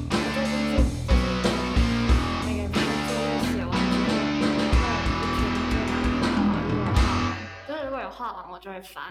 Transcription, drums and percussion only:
0.11 snare, open hi-hat
0.45 open hi-hat
0.78 kick, open hi-hat
1.11 kick, open hi-hat
1.44 snare, open hi-hat
1.76 kick, open hi-hat
2.09 kick, open hi-hat
2.42 open hi-hat
2.75 snare, open hi-hat
3.08 open hi-hat
3.41 snare
3.74 snare
3.91 snare
4.08 snare
4.41 snare
4.57 snare
4.73 kick, crash
5.06 kick, crash
5.23 crash
5.39 kick, crash
5.55 crash
5.71 kick, crash
5.87 crash
6.04 kick, crash
6.21 snare
6.37 high tom
6.53 mid tom
6.69 mid tom
6.86 floor tom
6.96 kick, snare, crash

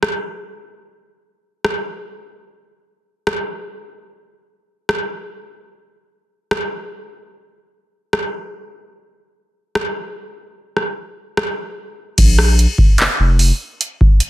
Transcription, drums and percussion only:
0.03 cross-stick
1.65 cross-stick
3.27 cross-stick
4.89 cross-stick
6.51 cross-stick
8.13 cross-stick
9.75 cross-stick
10.77 cross-stick
11.37 cross-stick
12.18 kick, closed hi-hat, crash
12.38 cross-stick
12.59 closed hi-hat
12.78 kick
12.98 clap, closed hi-hat
13.39 open hi-hat
13.81 closed hi-hat
14.01 kick
14.20 closed hi-hat

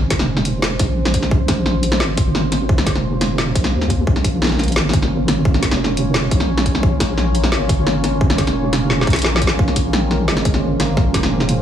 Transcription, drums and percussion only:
0.10 kick, snare, closed hi-hat
0.19 snare
0.37 snare
0.45 closed hi-hat
0.62 snare
0.79 kick, snare, closed hi-hat
1.05 snare
1.14 kick, closed hi-hat
1.22 snare
1.31 kick
1.48 kick, snare, closed hi-hat
1.66 snare
1.83 closed hi-hat
1.92 snare
2.00 snare
2.17 kick, closed hi-hat
2.35 snare
2.52 snare, closed hi-hat
2.69 kick
2.78 snare
2.86 kick, snare, closed hi-hat
2.95 snare
3.21 snare, closed hi-hat
3.38 snare
3.55 kick, closed hi-hat
3.64 snare
3.81 snare
3.90 kick, closed hi-hat
4.07 kick
4.16 snare
4.24 kick, closed hi-hat
4.42 snare
4.44 snare
4.47 snare
4.49 snare
4.52 snare
4.54 snare
4.57 snare
4.59 snare, closed hi-hat
4.64 closed hi-hat
4.68 closed hi-hat
4.72 closed hi-hat
4.76 snare
4.89 snare
4.93 kick, closed hi-hat
5.02 snare
5.28 snare, closed hi-hat
5.45 kick
5.54 snare
5.62 kick, snare, closed hi-hat
5.71 snare
5.84 snare
5.97 closed hi-hat
6.14 snare
6.31 kick, closed hi-hat
6.40 snare
6.58 snare
6.66 kick, closed hi-hat
6.75 snare
6.83 kick
7.00 kick, snare, closed hi-hat
7.18 snare
7.35 closed hi-hat
7.44 snare
7.52 snare
7.69 kick, closed hi-hat
7.87 snare
8.04 snare, closed hi-hat
8.21 kick
8.30 snare
8.38 kick, snare, closed hi-hat
8.47 snare, closed hi-hat
8.73 snare, closed hi-hat
8.90 snare
9.01 snare
9.07 kick, closed hi-hat
9.10 snare, closed hi-hat
9.13 closed hi-hat
9.16 closed hi-hat
9.19 closed hi-hat
9.22 snare, closed hi-hat
9.36 snare
9.42 kick, closed hi-hat
9.47 snare
9.59 kick
9.68 snare
9.76 kick, closed hi-hat
9.93 snare
10.11 snare
10.28 snare
10.37 snare
10.45 kick, closed hi-hat
10.54 snare
10.80 snare, closed hi-hat
10.97 kick, snare
11.14 kick, snare, closed hi-hat
11.23 snare
11.40 snare
11.49 closed hi-hat

